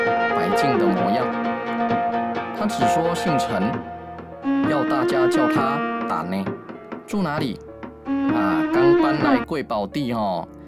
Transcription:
0.00 0.18 A#4 medium
0.05 0.24 A#2 medium
0.05 3.76 A#2 medium
0.05 0.25 F3 medium
0.05 frame drum medium
0.19 0.32 A#4 medium
0.29 0.47 A#2 medium
0.29 0.48 F3 medium
0.29 0.55 G#4 medium
0.29 frame drum soft
0.50 0.69 A#2 medium
0.50 0.70 F3 medium
0.50 0.63 A#4 medium
0.50 frame drum soft
0.62 0.78 G#4 medium
0.74 0.84 A#2 medium
0.74 0.84 F3 medium
0.74 0.90 F4 medium
0.74 frame drum soft
0.85 0.95 A#2 medium
0.85 0.95 F3 medium
0.85 0.98 D#4 medium
0.96 1.15 A#2 loud
0.96 1.16 F3 loud
0.96 2.73 A#3 medium
0.96 frame drum medium
1.20 1.29 A#2 medium
1.20 1.30 F3 medium
1.20 frame drum soft
1.32 1.41 A#2 medium
1.32 1.42 F3 medium
1.44 1.62 A#2 medium
1.44 1.63 F3 medium
1.44 frame drum medium
1.66 1.75 A#2 medium
1.66 1.76 F3 medium
1.66 frame drum soft
1.78 1.87 A#2 medium
1.78 1.88 F3 medium
1.89 2.07 A#2 medium
1.89 2.08 F3 loud
1.89 frame drum medium
2.12 2.30 A#2 medium
2.12 2.31 F3 medium
2.35 2.53 A#2 loud
2.35 2.54 F3 loud
2.35 frame drum medium
2.57 2.67 A#2 medium
2.57 2.68 F3 medium
2.57 frame drum soft
2.69 2.78 A#2 medium
2.69 2.79 F3 medium
2.80 2.99 A#2 loud
2.80 2.99 F3 loud
2.80 frame drum medium
3.04 3.13 A#2 medium
3.04 3.14 F3 medium
3.04 frame drum soft
3.15 3.24 A#2 medium
3.15 3.25 F3 medium
3.26 3.45 A#2 medium
3.26 3.45 F3 loud
3.26 frame drum medium
3.49 3.58 A#2 medium
3.49 3.59 F3 medium
3.49 frame drum soft
3.61 3.70 A#2 medium
3.61 3.70 F3 medium
3.73 frame drum medium
3.96 frame drum soft
4.18 frame drum soft
4.42 4.67 C#4 medium
4.42 frame drum soft
4.64 5.02 D#4 medium
4.64 frame drum medium
4.88 frame drum medium
5.01 5.35 F4 medium
5.10 frame drum medium
5.33 5.59 D#4 loud
5.33 frame drum soft
5.56 6.02 A#3 medium
5.56 frame drum medium
5.79 frame drum soft
6.01 frame drum medium
6.24 frame drum soft
6.46 frame drum medium
6.69 frame drum medium
6.92 frame drum medium
7.15 frame drum soft
7.38 frame drum medium
7.60 frame drum soft
7.83 frame drum medium
8.06 8.31 C#4 medium
8.06 frame drum soft
8.29 8.66 D#4 medium
8.29 frame drum medium
8.51 frame drum soft
8.65 9.00 F4 loud
8.74 frame drum medium
8.97 9.21 D#4 loud
8.97 frame drum soft
9.20 9.44 A#3 medium
9.20 frame drum medium

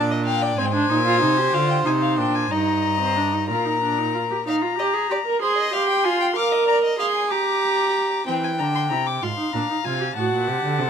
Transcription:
0.00 0.57 A#2 medium
0.00 0.58 D4 medium
0.00 0.12 D5 medium
0.11 0.25 D#5 medium
0.26 0.44 F5 medium
0.26 0.57 G5 medium
0.42 0.59 D5 medium
0.58 0.90 G#2 medium
0.58 0.65 C4 medium
0.58 2.53 C5 medium
0.58 0.67 G#5 medium
0.66 0.73 G5 medium
0.72 0.89 D4 medium
0.72 1.55 G#5 medium
0.90 1.24 A#2 medium
0.90 0.97 D#4 medium
1.06 1.20 F4 loud
1.21 1.53 C3 medium
1.21 1.39 D#4 medium
1.37 1.55 G4 medium
1.53 1.86 D3 medium
1.53 1.87 F4 loud
1.53 1.70 F5 medium
1.70 1.77 G5 medium
1.85 2.20 C3 medium
1.85 2.20 D#4 medium
1.85 1.93 G#5 medium
2.02 2.18 F5 medium
2.18 2.51 A#2 medium
2.18 2.50 D4 medium
2.18 2.36 G5 medium
2.35 2.53 G#5 medium
2.51 3.51 G2 medium
2.51 2.99 D#4 medium
2.51 3.49 D#5 medium
2.51 3.48 A#5 medium
3.00 3.18 C4 medium
3.17 3.34 D4 medium
3.33 3.48 D#4 medium
3.49 4.47 A#2 medium
3.49 3.66 F4 medium
3.49 4.45 A#4 medium
3.49 4.45 A#5 medium
3.65 3.81 D#4 medium
3.81 4.00 D4 medium
3.98 4.14 D#4 medium
4.14 4.21 F4 medium
4.30 4.37 G4 medium
4.46 4.63 D#4 medium
4.46 4.55 F5 medium
4.46 5.38 A#5 medium
4.62 4.77 F4 medium
4.78 4.95 G4 medium
4.78 4.87 D#5 medium
4.94 5.09 G#4 medium
5.10 5.16 G4 medium
5.10 5.19 D5 medium
5.26 5.41 A#4 medium
5.42 5.72 G#4 medium
5.42 5.58 C5 medium
5.42 6.38 C6 medium
5.58 5.75 D#5 medium
5.73 6.06 G4 medium
5.73 5.88 F5 medium
5.89 6.06 G5 medium
6.04 6.35 F4 loud
6.04 6.20 G#5 medium
6.21 6.27 G5 medium
6.36 6.97 A#4 loud
6.36 6.53 F5 medium
6.36 6.67 D6 medium
6.52 6.67 D#5 medium
6.68 6.83 D5 medium
6.68 6.76 A#5 medium
6.84 6.99 D#5 medium
6.98 7.31 G#4 loud
6.98 7.06 F5 medium
6.98 7.30 C6 medium
7.16 7.33 G#5 medium
7.30 8.26 G4 medium
7.30 8.26 A#5 medium
7.30 8.25 D6 medium
8.27 8.61 E3 medium
8.27 8.57 C4 medium
8.27 9.24 G5 medium
8.27 8.34 G5 medium
8.44 8.50 G#5 medium
8.59 8.93 D3 medium
8.59 8.90 D4 medium
8.59 8.65 A#5 medium
8.75 8.81 C6 medium
8.90 9.22 C3 medium
8.90 8.99 E4 medium
8.90 9.08 A#5 medium
9.06 9.24 D6 medium
9.22 9.31 G#2 medium
9.22 9.29 F4 medium
9.22 10.16 F5 medium
9.22 9.55 C6 medium
9.38 9.53 D#4 medium
9.53 9.62 A#2 medium
9.53 9.69 D4 medium
9.53 9.86 A#5 medium
9.70 9.76 D#4 medium
9.85 10.16 C3 medium
9.85 10.00 F4 medium
9.85 10.15 G#5 medium
10.01 10.07 G4 medium
10.16 10.32 A2 medium
10.16 10.49 F#4 medium
10.16 10.89 F#5 medium
10.16 10.89 A5 medium
10.32 10.49 A#2 medium
10.48 10.63 C3 medium
10.48 10.81 G4 medium
10.63 10.80 D3 medium
10.79 10.89 C3 medium
10.79 10.89 A4 medium

